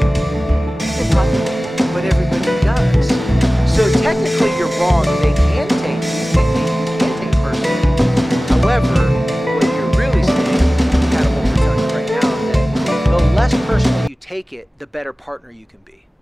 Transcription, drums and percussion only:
0.02 kick
0.15 ride
0.80 open hi-hat
1.12 kick, ride
1.33 snare
1.46 ride
1.64 ride
1.78 snare, ride
2.11 kick, ride
2.31 snare
2.43 ride
2.62 kick
2.76 ride
2.94 kick
3.09 snare, ride
3.41 snare, ride
3.74 open hi-hat
3.93 snare, ride
4.26 open hi-hat
4.38 snare, ride
4.71 open hi-hat
4.90 kick
5.04 ride
5.23 kick
5.36 ride
5.69 snare, ride
6.02 open hi-hat
6.34 kick, ride
6.55 snare
6.67 ride
6.87 ride
7.00 snare, ride
7.33 kick, ride
7.53 snare
7.64 ride
7.83 kick
7.97 snare, ride
8.17 snare, ride
8.30 snare, ride
8.48 snare, ride
8.63 kick, ride
8.83 snare
8.96 kick, ride
9.28 ride
9.61 snare, ride
9.93 kick, ride
10.13 kick
10.28 snare, ride
10.36 snare, ride
10.46 snare, ride
10.53 snare, ride
10.59 snare, ride
10.78 snare, ride
10.92 snare, ride
11.02 snare, ride
11.12 snare, ride
11.18 snare, ride
11.23 kick, ride
11.44 snare
11.56 kick, ride
11.77 snare
11.89 ride
12.07 ride
12.21 snare, ride
12.54 kick, ride
12.75 snare
12.86 ride
13.06 kick
13.19 ride
13.38 kick
13.51 snare, ride
13.84 snare, ride

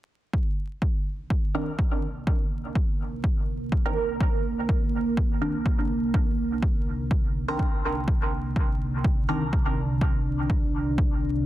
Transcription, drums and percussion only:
0.33 kick
0.82 kick
1.30 kick
1.79 kick
2.27 kick
2.75 kick
3.24 kick
3.72 kick
4.21 kick
4.69 kick
5.17 kick
5.66 kick
6.14 kick
6.62 kick
7.11 kick
7.59 kick
8.08 kick
8.56 kick
9.04 kick
9.53 kick
10.01 kick
10.50 kick
10.98 kick

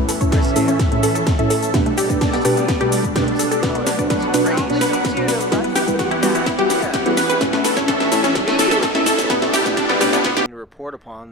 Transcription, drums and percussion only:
0.09 open hi-hat, shaker
0.21 kick, closed hi-hat, shaker
0.32 kick, snare, closed hi-hat, shaker
0.44 closed hi-hat
0.56 open hi-hat, shaker
0.68 closed hi-hat, shaker
0.80 kick, snare, closed hi-hat, shaker
0.92 closed hi-hat
1.03 open hi-hat, shaker
1.15 closed hi-hat, shaker
1.27 kick, snare, closed hi-hat, shaker
1.39 closed hi-hat
1.50 open hi-hat, shaker
1.63 closed hi-hat, shaker
1.74 kick, snare, closed hi-hat, shaker
1.86 closed hi-hat
1.98 open hi-hat, shaker
2.10 kick, closed hi-hat, shaker
2.21 kick, snare, closed hi-hat, shaker
2.33 closed hi-hat
2.45 open hi-hat, shaker
2.57 closed hi-hat, shaker
2.68 kick, snare, closed hi-hat, shaker
2.81 closed hi-hat
2.92 open hi-hat, shaker
3.04 kick, closed hi-hat, shaker
3.16 kick, snare, closed hi-hat, shaker
3.28 closed hi-hat
3.39 open hi-hat, shaker
3.52 closed hi-hat, shaker
3.63 kick, snare, closed hi-hat, shaker
3.75 closed hi-hat
3.87 snare, open hi-hat, shaker
3.99 kick, closed hi-hat, shaker
4.10 kick, snare, closed hi-hat, shaker
4.22 closed hi-hat
4.34 snare, open hi-hat, shaker
4.46 closed hi-hat, shaker
4.57 kick, snare, closed hi-hat, shaker
4.70 closed hi-hat
4.81 snare, open hi-hat, shaker
4.93 closed hi-hat, shaker
5.05 kick, snare, closed hi-hat, shaker
5.17 closed hi-hat
5.28 snare, open hi-hat, shaker
5.41 closed hi-hat, shaker
5.52 kick, snare, closed hi-hat, shaker
5.64 closed hi-hat
5.76 snare, open hi-hat, shaker
5.88 kick, closed hi-hat, shaker
5.99 kick, snare, closed hi-hat, shaker
6.11 closed hi-hat
6.23 snare, open hi-hat, shaker
6.35 closed hi-hat, shaker
6.46 kick, snare, closed hi-hat, shaker
6.59 closed hi-hat
6.70 snare, open hi-hat, shaker
6.82 kick, closed hi-hat, shaker
6.94 kick, snare, closed hi-hat, shaker
7.06 closed hi-hat
7.17 snare, open hi-hat, shaker
7.30 closed hi-hat, shaker
7.41 kick, snare, closed hi-hat, shaker
7.53 snare, closed hi-hat
7.64 snare, open hi-hat, shaker
7.77 kick, snare, closed hi-hat, shaker
7.88 kick, snare, closed hi-hat, shaker
8.00 snare, closed hi-hat
8.12 snare, open hi-hat, shaker
8.24 snare, closed hi-hat, shaker
8.35 kick, snare, closed hi-hat, shaker
8.48 snare, closed hi-hat
8.59 snare, open hi-hat, shaker
8.71 snare, closed hi-hat, shaker
8.83 kick, snare, closed hi-hat, shaker
8.95 snare, closed hi-hat
9.06 snare, open hi-hat, shaker
9.19 snare, closed hi-hat, shaker
9.30 kick, snare, closed hi-hat, shaker
9.42 snare, closed hi-hat
9.54 snare, open hi-hat, shaker
9.66 kick, snare, closed hi-hat, shaker
9.77 kick, snare, closed hi-hat, shaker
9.89 snare, closed hi-hat
10.01 snare, open hi-hat, shaker
10.13 snare, closed hi-hat, shaker
10.24 kick, snare, closed hi-hat, shaker
10.37 snare, closed hi-hat

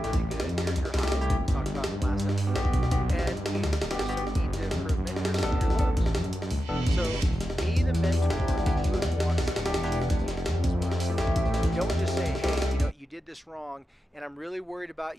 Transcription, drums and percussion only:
0.04 snare, closed hi-hat
0.13 kick, closed hi-hat
0.31 snare, closed hi-hat
0.40 snare, closed hi-hat
0.49 closed hi-hat
0.58 snare, closed hi-hat
0.67 snare, closed hi-hat
0.76 closed hi-hat
0.85 snare
0.94 snare, closed hi-hat
0.99 snare, closed hi-hat
1.03 snare, closed hi-hat
1.08 snare, closed hi-hat
1.12 snare, closed hi-hat
1.21 closed hi-hat
1.30 kick, closed hi-hat
1.48 kick, closed hi-hat
1.66 snare, closed hi-hat
1.75 snare
1.84 snare, closed hi-hat
2.02 kick, closed hi-hat
2.20 closed hi-hat
2.29 snare
2.38 open hi-hat
2.56 snare, closed hi-hat
2.65 kick
2.73 kick, closed hi-hat
2.83 snare
2.91 kick, closed hi-hat
3.10 kick, closed hi-hat
3.19 snare
3.27 snare, closed hi-hat
3.37 closed hi-hat
3.46 snare, closed hi-hat
3.55 snare
3.63 snare, closed hi-hat
3.73 snare, closed hi-hat
3.82 snare, closed hi-hat
3.91 snare, closed hi-hat
3.99 snare, closed hi-hat
4.09 closed hi-hat
4.17 closed hi-hat
4.27 snare
4.35 kick, closed hi-hat
4.53 snare, closed hi-hat
4.63 snare
4.71 snare, closed hi-hat
4.89 kick, closed hi-hat
5.07 closed hi-hat
5.16 snare
5.25 snare, closed hi-hat
5.34 snare, closed hi-hat
5.38 snare, closed hi-hat
5.43 snare, closed hi-hat
5.52 kick
5.61 kick, closed hi-hat
5.70 snare
5.79 kick, closed hi-hat
5.97 kick, closed hi-hat
6.06 snare
6.15 snare, closed hi-hat
6.24 closed hi-hat
6.33 closed hi-hat
6.42 snare
6.51 open hi-hat
6.87 kick, closed hi-hat
7.05 snare, closed hi-hat
7.14 snare
7.22 kick, closed hi-hat
7.33 closed hi-hat
7.41 snare, closed hi-hat
7.50 snare
7.58 snare, closed hi-hat
7.77 kick, closed hi-hat
7.94 closed hi-hat
8.03 snare
8.12 closed hi-hat, open hi-hat
8.30 snare, closed hi-hat
8.40 kick
8.48 kick, closed hi-hat
8.58 snare, closed hi-hat
8.66 kick, closed hi-hat
8.76 snare
8.84 kick, closed hi-hat
8.94 snare
9.02 snare, closed hi-hat
9.12 closed hi-hat
9.20 snare, closed hi-hat
9.30 snare
9.38 snare, closed hi-hat
9.48 snare, closed hi-hat
9.56 snare, closed hi-hat
9.66 snare, closed hi-hat
9.74 snare, closed hi-hat
9.83 snare, closed hi-hat
9.92 closed hi-hat
10.02 snare
10.10 kick, closed hi-hat
10.19 closed hi-hat
10.28 snare, closed hi-hat
10.37 snare
10.45 snare, closed hi-hat
10.64 kick, closed hi-hat
10.82 closed hi-hat
10.91 snare
11.00 closed hi-hat, open hi-hat
11.18 snare, closed hi-hat
11.27 kick
11.36 kick, closed hi-hat
11.45 closed hi-hat
11.54 snare, closed hi-hat
11.63 kick, snare, closed hi-hat
11.72 closed hi-hat
11.81 snare, closed hi-hat
11.90 snare, closed hi-hat
11.99 closed hi-hat
12.08 snare, closed hi-hat
12.17 snare, closed hi-hat
12.25 closed hi-hat
12.35 snare
12.44 snare, closed hi-hat
12.48 snare, closed hi-hat
12.53 snare, closed hi-hat
12.57 snare, closed hi-hat
12.62 snare, closed hi-hat
12.71 closed hi-hat
12.80 kick, closed hi-hat

